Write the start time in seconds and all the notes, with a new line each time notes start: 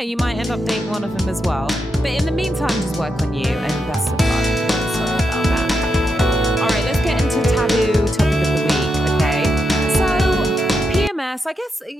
0.18 A1 A2 B2 E3 A3 B3 E4 A4 B4, kick, closed hi-hat
0.44 closed hi-hat
0.69 snare, closed hi-hat
0.94 closed hi-hat
1.19 kick, closed hi-hat
1.44 kick, closed hi-hat
1.69 snare, closed hi-hat
1.93 B1 B2 D3 G3 B3 D4 G4 A4 B4, kick, closed hi-hat
2.19 kick, closed hi-hat
2.44 closed hi-hat
2.69 snare, closed hi-hat
2.94 closed hi-hat
3.19 kick, closed hi-hat
3.44 B3, kick, closed hi-hat
3.69 A5, snare, closed hi-hat
3.94 G5, closed hi-hat, mid tom
4.07 floor tom
4.19 A1 A2 B2 E3 A3 B3 E4 A4 B4, kick, closed hi-hat, crash
4.32 closed hi-hat
4.44 closed hi-hat
4.57 closed hi-hat
4.69 A1 F#4, snare, closed hi-hat
4.81 closed hi-hat
4.94 A1, closed hi-hat
5.07 B3 E4 A4, closed hi-hat
5.19 E4, kick, closed hi-hat
5.32 B3 E4 A4, closed hi-hat
5.44 A1 B3 E4 A4 C5, kick, closed hi-hat
5.51 C#5
5.57 closed hi-hat
5.69 A1 B3 E4 A4, snare, closed hi-hat
5.82 closed hi-hat
5.94 A1, kick, closed hi-hat
6.07 closed hi-hat
6.19 A1 A2 B3 E4 F#4 A4 B4, kick, closed hi-hat
6.32 closed hi-hat
6.44 closed hi-hat
6.57 E4, closed hi-hat
6.69 A1, snare, closed hi-hat
6.82 closed hi-hat
6.94 A1 E4, kick, closed hi-hat
7.07 B3 E4 A4, closed hi-hat
7.19 B3, kick, closed hi-hat
7.32 B3 E4 A4, closed hi-hat
7.44 A1 B3 E4 A4 B4, kick, closed hi-hat
7.57 closed hi-hat
7.69 A1 B3 E4 A4, snare, closed hi-hat
7.82 closed hi-hat
7.94 A1, kick, closed hi-hat
8.07 closed hi-hat
8.19 D2 A2 D3 F#3 A3 D4 E4 F#4 A4, kick, closed hi-hat
8.32 closed hi-hat
8.44 closed hi-hat
8.57 closed hi-hat
8.69 D2 F#4, snare, closed hi-hat
8.82 closed hi-hat
8.94 D2, closed hi-hat
9.07 D4 F#4 A4, closed hi-hat
9.20 E4, kick, closed hi-hat
9.32 D4 F#4 A4, closed hi-hat
9.44 D2 A3 D4 F#4 A4, kick, closed hi-hat
9.57 closed hi-hat
9.69 D2 C#4 E4 F#4 A4, snare, closed hi-hat
9.82 closed hi-hat
9.94 F#1 C#3 A3 C#4 F#4 A4, kick, closed hi-hat
10.08 closed hi-hat
10.20 F#4, kick, closed hi-hat
10.32 closed hi-hat
10.45 closed hi-hat
10.57 E4, closed hi-hat
10.69 F#1, snare, closed hi-hat
10.82 closed hi-hat
10.94 F#1 E4, kick, closed hi-hat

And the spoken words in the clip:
You might end up dating one of them as well. But in the meantime, just work on you and best of luck. And we're sorry about that. All right, let's get into taboo topic of the week. Okay. So, Mm. PMS, I guess